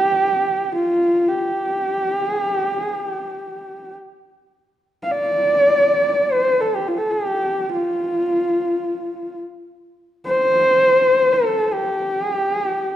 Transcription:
0, 0, Header, 1, 2, 480
1, 0, Start_track
1, 0, Tempo, 500000
1, 12439, End_track
2, 0, Start_track
2, 0, Title_t, "Horsehead fiddle"
2, 0, Program_c, 0, 110
2, 0, Note_on_c, 0, 67, 87
2, 708, Note_off_c, 0, 67, 0
2, 722, Note_on_c, 0, 65, 80
2, 1230, Note_on_c, 0, 67, 83
2, 1244, Note_off_c, 0, 65, 0
2, 2132, Note_off_c, 0, 67, 0
2, 2132, Note_on_c, 0, 68, 83
2, 2382, Note_off_c, 0, 68, 0
2, 2382, Note_on_c, 0, 67, 83
2, 2650, Note_off_c, 0, 67, 0
2, 2650, Note_on_c, 0, 68, 83
2, 2890, Note_off_c, 0, 68, 0
2, 2890, Note_on_c, 0, 67, 83
2, 3791, Note_off_c, 0, 67, 0
2, 4830, Note_on_c, 0, 77, 61
2, 4912, Note_on_c, 0, 74, 92
2, 4926, Note_off_c, 0, 77, 0
2, 6066, Note_on_c, 0, 72, 87
2, 6080, Note_off_c, 0, 74, 0
2, 6344, Note_on_c, 0, 69, 76
2, 6359, Note_off_c, 0, 72, 0
2, 6484, Note_on_c, 0, 67, 72
2, 6499, Note_off_c, 0, 69, 0
2, 6607, Note_on_c, 0, 65, 67
2, 6622, Note_off_c, 0, 67, 0
2, 6696, Note_on_c, 0, 69, 72
2, 6711, Note_off_c, 0, 65, 0
2, 6825, Note_on_c, 0, 67, 83
2, 6840, Note_off_c, 0, 69, 0
2, 7418, Note_off_c, 0, 67, 0
2, 7423, Note_on_c, 0, 65, 76
2, 9019, Note_off_c, 0, 65, 0
2, 9851, Note_on_c, 0, 72, 106
2, 10875, Note_on_c, 0, 69, 84
2, 10889, Note_off_c, 0, 72, 0
2, 11262, Note_on_c, 0, 67, 88
2, 11276, Note_off_c, 0, 69, 0
2, 11742, Note_off_c, 0, 67, 0
2, 11742, Note_on_c, 0, 68, 88
2, 11867, Note_off_c, 0, 68, 0
2, 11867, Note_on_c, 0, 67, 88
2, 12011, Note_off_c, 0, 67, 0
2, 12011, Note_on_c, 0, 68, 88
2, 12135, Note_off_c, 0, 68, 0
2, 12135, Note_on_c, 0, 67, 88
2, 12439, Note_off_c, 0, 67, 0
2, 12439, End_track
0, 0, End_of_file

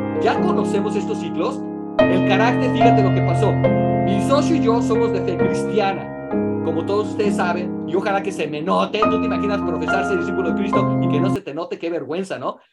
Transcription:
0, 0, Header, 1, 2, 480
1, 0, Start_track
1, 0, Key_signature, -4, "minor"
1, 0, Tempo, 818554
1, 1177, Time_signature, 4, 2, 24, 8
1, 1660, Tempo, 841515
1, 2620, Tempo, 899550
1, 5020, Tempo, 847458
1, 6348, End_track
2, 0, Start_track
2, 0, Title_t, "Felt piano"
2, 0, Program_c, 0, 0
2, 0, Control_c, 0, 64, 127
2, 0, Note_on_c, 0, 37, 64
2, 0, Note_on_c, 0, 44, 58
2, 0, Note_on_c, 0, 67, 90
2, 0, Note_on_c, 0, 68, 83
2, 0, Note_on_c, 0, 70, 102
2, 0, Note_on_c, 0, 72, 109
2, 89, Note_off_c, 0, 70, 0
2, 89, Note_on_c, 0, 70, 68
2, 91, Note_off_c, 0, 72, 0
2, 207, Note_off_c, 0, 68, 0
2, 207, Note_on_c, 0, 68, 93
2, 213, Note_off_c, 0, 70, 0
2, 219, Note_on_c, 0, 53, 58
2, 220, Note_on_c, 0, 56, 55
2, 225, Note_on_c, 0, 65, 58
2, 229, Control_c, 0, 64, 0
2, 232, Note_off_c, 0, 67, 0
2, 318, Control_c, 0, 64, 127
2, 502, Note_off_c, 0, 44, 0
2, 931, Note_off_c, 0, 68, 0
2, 1154, Note_off_c, 0, 53, 0
2, 1155, Note_off_c, 0, 56, 0
2, 1157, Note_off_c, 0, 37, 0
2, 1157, Note_off_c, 0, 65, 0
2, 1165, Note_on_c, 0, 75, 127
2, 1167, Note_on_c, 0, 29, 73
2, 1175, Note_on_c, 0, 41, 74
2, 1187, Control_c, 0, 64, 0
2, 1278, Control_c, 0, 64, 127
2, 1646, Note_on_c, 0, 77, 116
2, 1655, Note_off_c, 0, 75, 0
2, 1658, Note_on_c, 0, 48, 68
2, 2121, Note_on_c, 0, 72, 103
2, 2126, Note_off_c, 0, 77, 0
2, 2128, Note_on_c, 0, 53, 55
2, 2132, Note_on_c, 0, 56, 60
2, 2138, Note_on_c, 0, 65, 62
2, 2423, Note_off_c, 0, 48, 0
2, 2849, Note_off_c, 0, 72, 0
2, 2851, Note_on_c, 0, 70, 94
2, 3067, Note_off_c, 0, 29, 0
2, 3069, Note_off_c, 0, 53, 0
2, 3070, Note_off_c, 0, 41, 0
2, 3071, Note_off_c, 0, 56, 0
2, 3074, Note_off_c, 0, 65, 0
2, 3080, Note_off_c, 0, 70, 0
2, 3088, Note_on_c, 0, 70, 100
2, 3099, Note_on_c, 0, 37, 64
2, 3105, Control_c, 0, 64, 0
2, 3211, Control_c, 0, 64, 127
2, 3577, Note_on_c, 0, 68, 68
2, 3578, Note_off_c, 0, 70, 0
2, 3588, Note_on_c, 0, 44, 49
2, 4071, Note_on_c, 0, 53, 37
2, 4072, Note_on_c, 0, 56, 45
2, 4072, Note_on_c, 0, 65, 47
2, 4352, Note_off_c, 0, 44, 0
2, 4538, Note_off_c, 0, 68, 0
2, 5003, Note_off_c, 0, 37, 0
2, 5005, Note_off_c, 0, 53, 0
2, 5005, Note_off_c, 0, 65, 0
2, 5006, Note_off_c, 0, 56, 0
2, 5027, Note_on_c, 0, 87, 93
2, 5031, Control_c, 0, 64, 0
2, 5032, Note_on_c, 0, 75, 73
2, 5039, Note_on_c, 0, 41, 60
2, 5128, Control_c, 0, 64, 127
2, 5208, Note_on_c, 0, 53, 44
2, 5362, Note_on_c, 0, 65, 53
2, 5457, Note_off_c, 0, 53, 0
2, 5493, Note_off_c, 0, 75, 0
2, 5511, Note_on_c, 0, 89, 87
2, 5513, Note_off_c, 0, 87, 0
2, 5520, Note_on_c, 0, 77, 59
2, 5522, Note_on_c, 0, 68, 53
2, 5614, Note_off_c, 0, 65, 0
2, 5683, Note_on_c, 0, 65, 48
2, 5773, Note_off_c, 0, 68, 0
2, 5841, Note_on_c, 0, 56, 43
2, 5932, Note_off_c, 0, 65, 0
2, 5971, Note_off_c, 0, 77, 0
2, 5975, Note_off_c, 0, 41, 0
2, 5989, Note_off_c, 0, 89, 0
2, 5992, Note_on_c, 0, 84, 81
2, 5999, Note_on_c, 0, 72, 58
2, 6003, Note_on_c, 0, 48, 45
2, 6088, Note_off_c, 0, 56, 0
2, 6160, Note_on_c, 0, 53, 44
2, 6247, Note_off_c, 0, 48, 0
2, 6310, Note_on_c, 0, 65, 53
2, 6348, Note_off_c, 0, 53, 0
2, 6348, Note_off_c, 0, 65, 0
2, 6348, Note_off_c, 0, 72, 0
2, 6348, Note_off_c, 0, 84, 0
2, 6348, End_track
0, 0, End_of_file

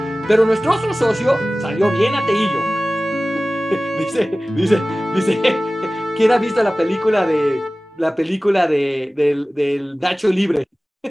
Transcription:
0, 0, Header, 1, 3, 480
1, 0, Start_track
1, 0, Key_signature, 3, "major"
1, 0, Tempo, 783290
1, 1101, Time_signature, 3, 2, 24, 8
1, 1101, Tempo, 855920
1, 1581, Tempo, 946372
1, 2061, Tempo, 1073345
1, 2541, Tempo, 1138520
1, 4650, End_track
2, 0, Start_track
2, 0, Title_t, "Accordion"
2, 0, Program_c, 0, 21
2, 0, Note_on_c, 0, 69, 74
2, 143, Note_on_c, 0, 71, 72
2, 154, Note_off_c, 0, 69, 0
2, 254, Note_on_c, 0, 69, 79
2, 259, Note_off_c, 0, 71, 0
2, 617, Note_on_c, 0, 71, 78
2, 620, Note_off_c, 0, 69, 0
2, 1081, Note_off_c, 0, 71, 0
2, 1111, Note_on_c, 0, 73, 101
2, 2278, Note_off_c, 0, 73, 0
2, 2541, Note_on_c, 0, 69, 73
2, 3804, Note_off_c, 0, 69, 0
2, 4650, End_track
3, 0, Start_track
3, 0, Title_t, "Nylon-string guitar"
3, 0, Program_c, 1, 24
3, 0, Note_on_c, 1, 40, 52
3, 0, Note_on_c, 1, 49, 49
3, 125, Note_off_c, 1, 40, 0
3, 131, Note_off_c, 1, 49, 0
3, 142, Note_on_c, 1, 40, 53
3, 378, Note_on_c, 1, 47, 44
3, 617, Note_on_c, 1, 50, 46
3, 858, Note_on_c, 1, 56, 46
3, 1079, Note_off_c, 1, 40, 0
3, 1083, Note_off_c, 1, 47, 0
3, 1091, Note_off_c, 1, 50, 0
3, 1097, Note_off_c, 1, 56, 0
3, 1109, Note_on_c, 1, 45, 61
3, 1345, Note_on_c, 1, 52, 49
3, 1584, Note_on_c, 1, 57, 44
3, 1817, Note_on_c, 1, 61, 43
3, 2278, Note_off_c, 1, 52, 0
3, 2294, Note_on_c, 1, 64, 41
3, 2447, Note_off_c, 1, 45, 0
3, 2453, Note_on_c, 1, 45, 43
3, 2499, Note_on_c, 1, 52, 42
3, 2524, Note_off_c, 1, 57, 0
3, 2524, Note_off_c, 1, 61, 0
3, 2534, Note_off_c, 1, 64, 0
3, 2546, Note_on_c, 1, 57, 42
3, 2589, Note_on_c, 1, 61, 41
3, 2633, Note_on_c, 1, 64, 48
3, 3721, Note_off_c, 1, 45, 0
3, 3765, Note_off_c, 1, 52, 0
3, 3810, Note_off_c, 1, 57, 0
3, 3853, Note_off_c, 1, 61, 0
3, 3896, Note_off_c, 1, 64, 0
3, 4650, End_track
0, 0, End_of_file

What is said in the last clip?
Pero nuestro otro socio salió bien ateillo. dice, dice, dice, ¿quién ha visto la película de la película de, del, del Nacho Libre?